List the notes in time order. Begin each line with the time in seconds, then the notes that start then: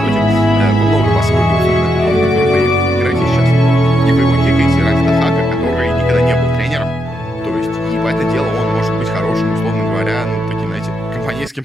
Already playing: G#4
0.05 G#1 G#2 B3 E4 E5 B5
1.03 E1 E2 G#3 G#4 E5 C#6
1.53 F#4
2.06 F#1 F#2 A3 F#4 D5 D6
2.62 B3
3.17 E1 E2 C#4 E4 A4 E5 C#6
3.75 C#5
4.33 E4 G#4 E5
4.95 A4 A5
5.63 E1 E2 B3 G#4 B4 E5 G#5
7.12 A1 A2 E3 E4 A4 C#5 A5